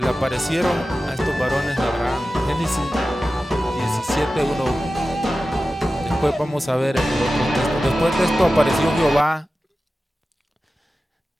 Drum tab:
CC |--------|--------|--------|xxxxxxxx|
HH |oooooooo|oooooooo|oooooo--|--------|
SD |--o---o-|--o---o-|--o-----|--o---o-|
BD |o--oo---|o--oo---|o--ooo--|o--o-o--|